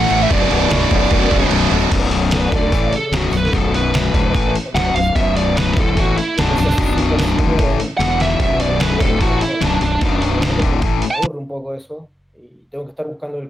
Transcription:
Already playing: distorted electric guitar A2 E3 A3, overdriven electric guitar E3 A3, lead electric guitar F#5
0.10 fingered electric bass A1, overdriven electric guitar A2 E3 A3, crash
0.23 lead electric guitar E5
0.30 fingered electric bass B0, overdriven electric guitar B1 F#2 B2, lead electric guitar D5, kick, crash
0.51 fingered electric bass B0, overdriven electric guitar B1 F#2 B2, crash
0.69 fingered electric bass B0, overdriven electric guitar B1 F#2 B2, snare, crash
0.90 fingered electric bass B0, overdriven electric guitar B1 F#2 B2, kick, crash
1.09 fingered electric bass B0, overdriven electric guitar B1 F#2 B2, kick, crash
1.30 fingered electric bass B0, overdriven electric guitar B1 F#2 B2, kick, snare, crash
1.50 fingered electric bass B0, overdriven electric guitar B1 F#2 B2, crash
1.71 fingered electric bass D1, overdriven electric guitar B1 F#2 B2, crash
1.91 fingered electric bass B0, overdriven electric guitar B1 F#2 B2, kick, open hi-hat, crash
2.11 open hi-hat
2.31 lead electric guitar B4, snare, open hi-hat
2.52 fingered electric bass D1, overdriven electric guitar D2 A2 D3, kick, open hi-hat
2.56 lead electric guitar D5
2.71 fingered electric bass A1, overdriven electric guitar A2 E3 A3, kick, open hi-hat
2.93 lead electric guitar A4, open hi-hat
3.11 fingered electric bass B0, overdriven electric guitar B1 F#2 B2, snare, open hi-hat
3.17 lead electric guitar F#4
3.31 fingered electric bass B0, overdriven electric guitar B1 F#2, open hi-hat
3.37 lead electric guitar B4
3.45 snare
3.53 fingered electric bass B0, overdriven electric guitar B1 F#2 B2, kick, open hi-hat
3.57 lead electric guitar A4
3.74 lead electric guitar B4, open hi-hat
3.94 snare, open hi-hat
4.13 fingered electric bass D1, overdriven electric guitar D2 A2 D3, kick, open hi-hat
4.34 fingered electric bass A1, overdriven electric guitar A2 E3 A3, kick, open hi-hat
4.55 open hi-hat
4.74 fingered electric bass B0, overdriven electric guitar B1 F#2 B2, lead electric guitar F#5, snare, open hi-hat
4.94 fingered electric bass B0, overdriven electric guitar B1 F#2, lead electric guitar F5, open hi-hat
5.15 fingered electric bass B0, overdriven electric guitar B1 F#2 B2, lead electric guitar E5, kick, open hi-hat
5.36 lead electric guitar D5, open hi-hat
5.57 lead electric guitar B4, snare, open hi-hat
5.76 fingered electric bass D1, overdriven electric guitar D2 A2 D3, kick, open hi-hat
5.80 lead electric guitar A4
5.96 fingered electric bass A1, overdriven electric guitar A2 E3 A3, lead electric guitar F#4, kick, open hi-hat
6.18 lead electric guitar E4, open hi-hat
6.38 fingered electric bass B0, overdriven electric guitar B1 F#2 B2, lead electric guitar D4, snare, open hi-hat
6.57 fingered electric bass B0, overdriven electric guitar B1 F#2, lead electric guitar D4, open hi-hat
6.69 snare
6.77 fingered electric bass B0, overdriven electric guitar B1 F#2 B2, kick, open hi-hat
6.98 open hi-hat
7.19 snare, open hi-hat
7.39 fingered electric bass D1, overdriven electric guitar D2 A2 D3, kick, open hi-hat
7.58 fingered electric bass A1, overdriven electric guitar A2 E3 A3, kick, open hi-hat
7.80 open hi-hat
7.97 fingered electric bass E1, overdriven electric guitar E2 B2 E3, lead electric guitar F#5, snare, open hi-hat
8.20 lead electric guitar E5, snare, open hi-hat
8.38 fingered electric bass B0, overdriven electric guitar B1 F#2 B2, lead electric guitar E5, kick, open hi-hat
8.60 lead electric guitar D5, open hi-hat
8.80 lead electric guitar B4, snare, open hi-hat
8.99 fingered electric bass D1, overdriven electric guitar D2 A2 D3, lead electric guitar A4, kick, open hi-hat
9.20 fingered electric bass A1, overdriven electric guitar A2 E3 A3, lead electric guitar F#4, kick, open hi-hat
9.41 lead electric guitar E4, open hi-hat
9.61 fingered electric bass B0, overdriven electric guitar B1 F#2 B2, snare, open hi-hat
9.65 lead electric guitar D4
9.81 fingered electric bass B0, overdriven electric guitar B1 F#2, lead electric guitar D4, open hi-hat
10.01 fingered electric bass B0, overdriven electric guitar B1 F#2 B2, kick, open hi-hat
10.22 open hi-hat
10.42 snare, open hi-hat
10.62 fingered electric bass D1, overdriven electric guitar D2 A2 D3, kick, open hi-hat
10.82 fingered electric bass A1, overdriven electric guitar A2 E3 A3, kick, open hi-hat
11.02 open hi-hat
11.11 lead electric guitar A5
11.22 fingered electric bass B0, overdriven electric guitar B1 F#2 B2, snare, open hi-hat

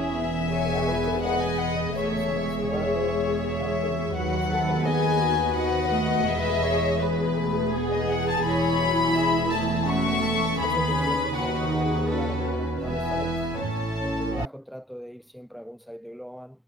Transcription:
Already playing: double bass section E1, cello section E2, viola section C#4 E4, violin section G#4 E5
0.14 viola section B3
0.50 viola section G#4, violin section C#5 G#5
0.89 violin section B4
1.22 viola section G#4, violin section B4 D#5 F#5
1.40 violin section G#5
1.57 violin section F#5
1.76 violin section D#5
1.95 double bass section E1, cello section E2, viola section A3, violin section C#5 E5
2.33 viola section G#3
2.69 violin section C#5 E5
3.44 violin section E5
4.13 double bass section D#2, cello section D#2, viola section F#3 F#4, violin section B4
4.17 violin section F#5
4.50 viola section A4
4.84 viola section B3 G#4, violin section D#5 G#5
5.21 viola section F#4
5.53 violin section D#5 F#5
5.57 viola section B3 F#4
5.92 viola section A3
6.27 double bass section E1, cello section E2, viola section G#3 G#4, violin section B4 E5
6.64 violin section C#5
7.00 viola section G#3 G#4, violin section B4
7.36 viola section A3
7.73 viola section B3, violin section G#4
7.92 violin section D#5
8.09 violin section F#5
8.29 violin section A5
8.43 double bass section E1, cello section E2, viola section G#3 E4, violin section C#5 B5
8.80 viola section F#3
9.15 viola section G#3, violin section G#4 E5
9.51 viola section A3, violin section A5
9.86 viola section A3 C#4, violin section F#4 E5 C#6
10.23 violin section A4
10.59 double bass section D#2, viola section D#4, violin section G#4 B4 B5
10.64 cello section D#2, viola section B3
10.99 viola section C#4
11.34 viola section D#4 F#4, violin section F#4 F#5
11.74 viola section G#4
12.06 viola section C#4 F#4, violin section A4 B4
12.47 violin section B4
12.83 double bass section E1, cello section E2, viola section B3 E4, violin section B4 E5 G#5
13.22 viola section B3
13.58 double bass section A1, cello section A2, viola section C#4 E4, violin section A4 C#5 A5
13.98 viola section C#4
14.36 double bass section B1, cello section B2, viola section B3 D#4, violin section A4 D#5 F#5

